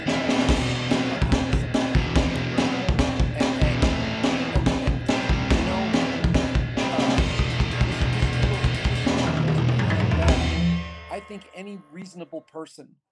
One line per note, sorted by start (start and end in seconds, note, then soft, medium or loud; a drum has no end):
0.06 0.48 E3 loud
0.06 0.48 B3 loud
0.06 0.49 E4 loud
0.06 snare medium
0.29 snare loud
0.39 snare loud
0.49 0.90 E2 loud
0.49 0.88 B2 loud
0.49 0.90 E3 loud
0.49 kick loud
0.49 snare loud
0.49 crash loud
0.49 crash medium
0.90 1.10 B2 medium
0.90 1.11 F#3 medium
0.90 1.11 B3 loud
0.90 snare loud
0.90 crash medium
1.22 kick medium
1.32 kick loud
1.32 snare loud
1.32 crash medium
1.53 kick medium
1.74 snare loud
1.74 crash medium
1.95 2.15 E2 loud
1.95 2.15 B2 loud
1.95 2.16 E3 loud
1.95 kick medium
2.16 2.58 E2 loud
2.16 2.57 B2 loud
2.16 2.58 E3 loud
2.16 kick loud
2.16 snare loud
2.16 crash medium
2.58 2.78 B2 medium
2.58 2.79 F#3 loud
2.58 2.79 B3 loud
2.58 snare loud
2.58 crash medium
2.89 kick medium
2.99 kick loud
2.99 snare loud
2.99 crash medium
3.20 kick medium
3.40 snare loud
3.40 crash medium
3.62 3.83 E2 loud
3.62 3.83 B2 loud
3.62 3.83 E3 loud
3.62 kick medium
3.82 4.25 A2 loud
3.82 4.24 E3 loud
3.82 4.26 A3 loud
3.82 kick loud
3.82 snare loud
3.82 crash medium
4.23 4.46 E3 medium
4.23 4.46 B3 loud
4.23 4.47 E4 loud
4.23 snare loud
4.23 crash medium
4.56 kick medium
4.66 kick loud
4.66 snare loud
4.66 crash medium
4.87 kick medium
5.08 5.50 C3 loud
5.08 5.51 G3 loud
5.08 5.51 C4 loud
5.08 snare loud
5.08 crash medium
5.29 kick medium
5.51 5.93 A2 loud
5.51 5.92 E3 loud
5.51 5.93 A3 loud
5.51 kick loud
5.51 snare loud
5.51 crash medium
5.93 6.14 E3 medium
5.93 6.14 B3 loud
5.93 6.15 E4 loud
5.93 snare loud
5.93 crash medium
6.24 kick medium
6.34 kick loud
6.34 snare loud
6.34 crash medium
6.55 kick medium
6.77 7.18 C3 medium
6.77 7.19 G3 loud
6.77 7.19 C4 loud
6.77 snare medium
6.98 snare loud
7.08 snare loud
7.18 10.28 E2 loud
7.18 10.31 B2 loud
7.18 kick loud
7.18 crash loud
7.23 10.33 E3 loud
7.39 kick medium
7.39 crash soft
7.50 crash medium
7.60 kick medium
7.60 crash medium
7.71 crash soft
7.81 kick medium
7.81 crash medium
7.92 crash medium
8.02 kick medium
8.02 crash soft
8.12 crash medium
8.22 kick medium
8.22 crash medium
8.33 crash medium
8.42 kick medium
8.42 crash medium
8.53 crash medium
8.64 kick medium
8.64 crash medium
8.74 crash medium
8.84 kick medium
8.84 crash medium
8.95 crash medium
9.06 snare loud
9.16 snare loud
9.27 high tom loud
9.37 high tom loud
9.48 high tom loud
9.58 mid tom loud
9.68 mid tom loud
9.79 mid tom loud
9.90 mid tom loud
10.00 mid tom loud
10.11 floor tom loud
10.22 floor tom loud
10.28 10.48 E2 medium
10.28 10.49 B2 loud
10.28 kick loud
10.28 snare medium
10.28 crash loud
10.33 10.50 E3 loud